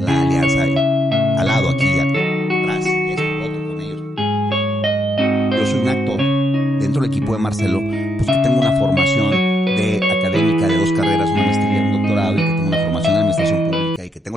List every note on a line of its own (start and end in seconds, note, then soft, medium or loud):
0.00 0.08 G#4 soft
0.07 1.80 C#3 medium
0.07 2.12 E4 soft
0.07 0.42 G#4 medium
0.43 0.76 C#5 medium
0.76 1.11 E5 medium
1.11 1.46 A2 medium
1.11 1.46 E5 medium
1.46 1.80 C3 medium
1.46 1.79 C#5 medium
1.81 2.15 C#3 medium
1.81 2.15 C#5 medium
2.14 3.17 D#3 medium
2.14 5.18 F#3 soft
2.14 4.55 D#4 soft
2.14 2.49 A4 medium
2.50 2.84 F#4 medium
2.85 3.17 F#4 medium
3.17 4.14 D#3 medium
3.17 4.18 A4 medium
4.18 5.17 G#2 medium
4.18 4.51 G#4 medium
4.52 4.83 C#5 medium
4.84 5.17 D#5 medium
5.18 6.20 G#2 medium
5.18 6.16 C4 soft
5.18 6.16 D#4 soft
5.18 5.84 F#4 soft
5.18 5.51 D#5 medium
5.52 6.19 C5 medium
5.85 6.15 F#4 soft
6.18 7.23 C#3 medium
6.18 8.28 C#5 medium
6.54 7.92 D#4 soft
7.22 8.28 G#2 medium
7.59 8.24 E4 soft
7.93 8.24 D#4 soft
8.28 9.32 C#3 medium
8.28 8.61 E5 medium
8.62 8.97 E5 medium
8.97 9.31 C#5 loud
9.32 10.34 F#3 medium
9.32 10.01 C#5 medium
9.67 10.34 B4 medium
10.02 10.35 C#5 medium
10.34 11.31 E3 medium
10.34 11.32 E4 medium
10.34 11.03 G#4 medium
10.34 10.68 B4 medium
10.69 11.02 B4 medium
11.03 11.36 G#4 medium
11.35 12.36 G#2 medium
11.35 13.96 G#3 soft
11.35 11.69 C4 soft
11.35 12.03 D#4 soft
11.35 12.37 G#4 medium
11.70 12.33 C4 soft
12.04 12.37 D#4 medium
12.37 13.34 E3 medium
12.37 13.38 B4 medium
12.73 13.04 D#5 medium
13.05 13.38 E5 medium
13.38 13.96 E3 medium
13.38 13.72 D#5 medium
13.73 13.96 B4 medium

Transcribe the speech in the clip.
la alianza en- al lado, aquí, atrás, esto, lo otro, con ellos, yo soy un actor dentro del equipo de Marcelo, pues que tengo una formación de académica de dos carreras, una maestría, un doctorado y que tengo una formación en administración pública y que tengo